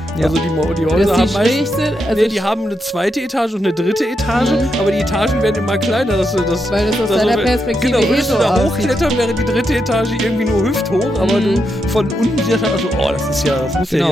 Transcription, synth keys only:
0.37 0.93 B4 medium
0.92 1.19 G#4 medium
1.19 1.47 A4 medium
1.46 1.74 B4 medium
1.73 3.32 C#5 medium
3.65 3.91 A4 medium
3.92 4.48 A4 medium
4.46 4.74 C#5 medium
4.73 5.01 D5 loud
5.01 5.29 E5 loud
5.27 5.56 C#5 loud
5.54 6.08 D5 medium
6.10 6.38 D5 medium
6.37 6.63 B4 medium
6.64 6.92 B4 medium
6.92 7.70 A4 medium
8.02 8.30 C#5 medium
8.29 8.85 D5 medium
8.84 8.96 E5 medium
9.10 9.36 B4 medium
9.37 10.78 B4 medium
10.75 11.03 C#5 medium
11.02 12.34 A4 medium
12.38 12.65 C#5 medium
12.66 13.22 C#5 loud
13.20 13.48 D5 medium
13.47 13.75 E5 loud
13.74 13.84 F#5 loud

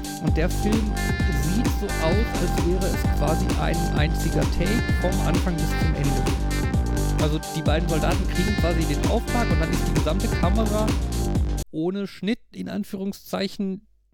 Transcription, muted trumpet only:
0.97 1.43 F4 medium
1.89 2.35 D4 medium
2.94 3.01 D4 medium
3.04 3.12 D4 medium
4.66 5.12 F4 medium
5.71 5.89 C4 medium
6.51 6.59 C4 medium
6.63 6.70 C4 medium
8.35 8.81 F4 loud
9.28 9.74 D4 medium
10.32 10.39 D4 medium
10.43 10.51 D4 medium

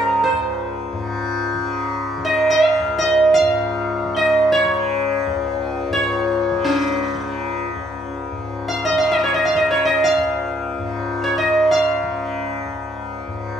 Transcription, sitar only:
0.00 0.23 A#4 medium
0.24 1.52 C5 medium
2.25 2.48 D#5 medium
2.50 2.98 F5 medium
2.99 3.34 D#5 medium
3.34 4.19 F5 medium
4.16 4.52 D#5 medium
4.52 5.92 C#5 medium
5.93 6.66 C#5 medium
6.65 8.04 C#4 medium
8.68 8.84 F5 medium
8.85 8.98 D#5 medium
8.98 9.11 F5 medium
9.12 9.18 D#5 medium
9.19 9.22 D#5 medium
9.24 9.33 C#5 medium
9.34 9.45 D#5 medium
9.45 9.57 F5 medium
9.56 9.70 D#5 medium
9.71 9.83 C#5 medium
9.85 10.04 D#5 medium
10.04 11.27 F5 medium
11.24 11.38 C#5 medium
11.38 11.72 D#5 medium
11.71 13.54 F5 medium

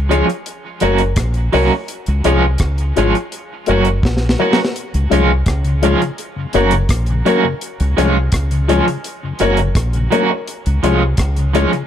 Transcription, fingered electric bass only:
0.00 0.22 C#2 medium
0.83 1.14 F#1 medium
1.17 1.49 A#1 medium
1.54 1.70 C2 medium
2.08 2.23 C#2 medium
2.26 2.56 C2 medium
2.61 2.92 C#2 medium
2.98 3.13 G#1 medium
3.69 4.00 F#1 medium
4.04 4.35 A#1 medium
4.94 5.09 C#2 medium
5.12 5.42 C2 medium
5.47 5.94 C#2 medium
6.55 6.86 F#1 medium
6.90 7.21 A#1 loud
7.80 7.95 C#2 loud
7.98 8.29 C2 medium
8.33 8.80 C#2 loud
9.41 9.72 F#1 medium
9.76 10.07 A#1 medium
10.67 10.81 C#2 medium
10.84 11.14 C2 medium
11.19 11.65 C#2 medium

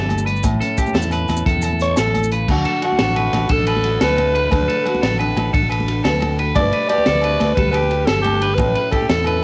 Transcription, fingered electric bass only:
0.00 0.40 G1 loud
0.44 0.60 A1 loud
0.95 1.26 E2 medium
1.29 1.45 E2 loud
1.46 1.93 E2 loud
1.98 2.45 A1 loud
2.49 2.64 D2 loud
3.00 3.31 A1 medium
3.33 3.49 A1 loud
3.50 3.97 A1 medium
4.01 4.48 D2 loud
4.52 4.67 D2 loud
5.03 5.34 A1 medium
5.36 5.52 A1 loud
5.54 6.01 A1 medium
6.05 6.52 D2 loud
6.55 6.71 G1 loud
7.07 7.38 D2 medium
7.41 7.56 D2 loud
7.57 8.04 D2 loud
8.08 8.55 G1 loud
8.59 8.75 A1 loud
9.10 9.41 E2 medium

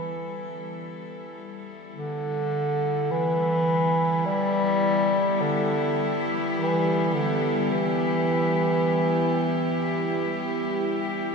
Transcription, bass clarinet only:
0.00 0.78 E3 loud
1.95 3.13 D3 medium
3.11 4.27 E3 medium
4.26 5.43 G3 loud
5.41 6.28 D3 medium
6.57 7.16 E3 medium
7.14 7.71 D3 medium
7.72 10.55 E3 medium

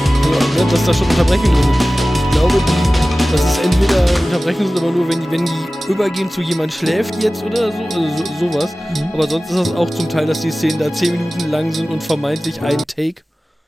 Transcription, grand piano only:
0.00 0.05 B3 medium
0.00 0.05 C#4 medium
0.00 0.06 E4 medium
0.00 0.07 G#4 medium
0.05 0.56 B3 medium
0.05 0.56 C#4 medium
0.05 0.56 E4 medium
0.05 0.57 G#4 medium
0.57 1.44 G#3 loud
0.57 1.43 B3 loud
0.57 1.43 C#4 medium
0.57 1.44 E4 medium
1.44 1.95 C#4 medium
1.44 1.96 D#4 medium
1.44 1.96 F#4 medium
1.44 1.96 A4 medium
1.96 2.65 C#4 medium
1.96 2.65 D#4 medium
1.96 2.66 F#4 medium
1.96 2.66 A4 loud
2.67 2.82 C#4 medium
2.67 2.83 D#4 medium
2.67 2.83 F#4 medium
2.67 2.83 A4 medium
2.84 3.34 C#4 medium
2.84 3.35 D#4 medium
2.84 3.35 F#4 medium
2.84 3.36 A4 medium
3.36 4.22 C#4 loud
3.36 4.22 D#4 medium
3.36 4.23 F#4 medium
3.36 4.23 A4 loud
4.23 6.83 C#3 medium
4.23 6.84 B3 medium
4.23 6.84 D#4 medium
4.23 6.84 E4 medium
4.23 6.85 G#4 medium
6.85 9.63 F#2 medium
6.85 9.63 A3 medium
6.85 9.63 C#4 medium
6.85 9.63 E4 medium
6.85 9.64 G#4 medium
9.64 12.42 A2 medium
9.64 12.42 B3 medium
9.64 12.42 C#4 medium
9.64 12.42 E4 medium
9.64 12.43 G#4 medium
12.60 12.84 B2 medium
12.60 12.84 C#4 medium
12.60 12.84 D#4 medium
12.60 12.84 F#4 medium
12.60 12.84 A4 medium

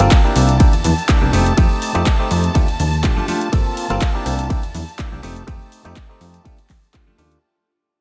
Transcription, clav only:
0.00 0.21 A#3 medium
0.00 0.21 C4 medium
0.00 0.21 F4 medium
0.00 0.21 A4 medium
0.24 0.57 A#3 medium
0.24 0.57 D4 medium
0.24 0.57 E4 medium
0.24 0.58 G4 medium
0.60 0.73 A#3 medium
0.60 0.73 D4 medium
0.60 0.73 E4 medium
0.60 0.73 G4 loud
1.08 1.20 A#3 medium
1.08 1.20 D4 medium
1.08 1.20 E4 medium
1.08 1.20 G4 medium
1.21 1.31 A#3 medium
1.21 1.31 D4 medium
1.21 1.31 E4 medium
1.21 1.32 G4 medium
1.33 1.53 A3 medium
1.33 1.53 C4 medium
1.33 1.53 D#4 medium
1.33 1.53 G4 medium
1.57 1.92 A3 loud
1.57 1.92 C4 medium
1.57 1.92 D#4 medium
1.57 1.92 G4 loud
1.94 2.16 A3 medium
1.94 2.16 C4 medium
1.94 2.16 D#4 medium
1.94 2.16 G4 loud
2.19 2.52 A3 medium
2.19 2.52 C4 medium
2.19 2.52 D#4 medium
2.19 2.53 G4 loud
2.55 2.68 A3 medium
2.55 2.68 D4 medium
2.55 2.68 F4 medium
2.55 2.68 G4 loud
3.03 3.15 A3 medium
3.03 3.15 D4 medium
3.03 3.15 F4 medium
3.03 3.15 G4 loud
3.17 3.26 A3 medium
3.17 3.27 D4 medium
3.17 3.27 F4 medium
3.17 3.27 G4 medium
3.28 3.48 A3 medium
3.28 3.48 D4 medium
3.28 3.48 F4 medium
3.28 3.48 G4 medium
3.52 3.87 A#3 medium
3.52 3.87 C4 medium
3.52 3.87 F4 medium
3.52 3.87 A4 loud
3.90 4.11 A#3 medium
3.90 4.11 C4 medium
3.90 4.11 F4 medium
3.90 4.12 A4 loud
4.14 4.47 A#3 medium
4.14 4.47 D4 medium
4.14 4.48 E4 medium
4.14 4.48 G4 medium
4.50 4.63 A#3 medium
4.50 4.63 D4 medium
4.50 4.63 E4 medium
4.50 4.63 G4 loud
4.98 5.10 A#3 medium
4.98 5.10 D4 medium
4.98 5.10 E4 medium
4.98 5.10 G4 medium
5.12 5.21 A#3 medium
5.12 5.22 D4 medium
5.12 5.22 E4 medium
5.12 5.22 G4 medium
5.23 5.43 A3 medium
5.23 5.43 C4 medium
5.23 5.43 D#4 medium
5.23 5.43 G4 medium
5.47 5.82 A3 loud
5.47 5.82 C4 medium
5.47 5.82 D#4 medium
5.47 5.82 G4 loud
5.85 6.06 A3 medium
5.85 6.06 C4 medium
5.85 6.06 D#4 medium
5.85 6.07 G4 loud
6.09 6.42 A3 medium
6.09 6.42 C4 medium
6.09 6.43 D#4 medium
6.09 6.43 G4 medium
6.45 6.58 A3 loud
6.45 6.58 D4 medium
6.45 6.58 F4 medium
6.45 6.59 G4 loud
6.93 7.05 A3 medium
6.93 7.05 D4 medium
6.93 7.05 F4 medium
6.93 7.05 G4 medium
7.07 7.17 A3 medium
7.07 7.17 D4 medium
7.07 7.17 F4 medium
7.07 7.17 G4 medium
7.18 7.38 A3 medium
7.18 7.38 D4 medium
7.18 7.38 F4 medium
7.18 7.39 G4 medium

